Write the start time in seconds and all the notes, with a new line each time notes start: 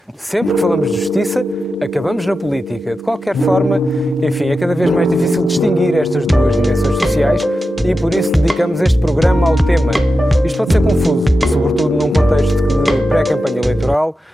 0.42 G3 D4
0.46 F4 A4
0.50 A#4
3.34 C3 C4
3.39 D4 D#4
3.43 A#4
4.83 F3 C4 D#4 G4
4.87 A4
5.56 D3 C4 F4 F#4
5.61 A#4
6.27 G1 G3 D4, kick, closed hi-hat
6.32 F4 A4 D5
6.36 A#4
6.53 closed hi-hat
6.64 closed hi-hat
6.84 closed hi-hat
7.00 cross-stick, closed hi-hat
7.04 A1 C5
7.27 D5
7.40 C5, closed hi-hat
7.61 closed hi-hat
7.77 A1, closed hi-hat
7.97 closed hi-hat
8.12 G3 D4 F4 A4, closed hi-hat
8.16 C5
8.34 kick, closed hi-hat
8.48 cross-stick, closed hi-hat
8.86 A#1, kick, closed hi-hat
9.08 closed hi-hat
9.20 C2 C3 C4, kick, closed hi-hat
9.24 D4 D#4 A#4
9.28 A#4
9.46 closed hi-hat
9.57 kick, closed hi-hat
9.77 closed hi-hat
9.93 cross-stick, closed hi-hat
9.97 C2 C5
10.19 D5
10.31 C5, kick, closed hi-hat
10.54 closed hi-hat
10.68 F1 F3 C4 D#4 G4, kick, closed hi-hat
10.72 A4
10.90 closed hi-hat
11.05 closed hi-hat
11.27 kick, closed hi-hat
11.41 D2 D3 C4 F4 F#4, cross-stick, closed hi-hat
11.45 G#4
11.52 A#4
11.78 closed hi-hat
12.00 closed hi-hat
12.12 G1 G3 D4, kick, closed hi-hat
12.17 F4 A4 D5
12.21 A#4
12.39 closed hi-hat
12.50 closed hi-hat
12.70 closed hi-hat
12.86 cross-stick, closed hi-hat
12.90 A1 C5
13.11 D5
13.26 C5, closed hi-hat
13.47 closed hi-hat
13.63 A1, closed hi-hat
13.83 closed hi-hat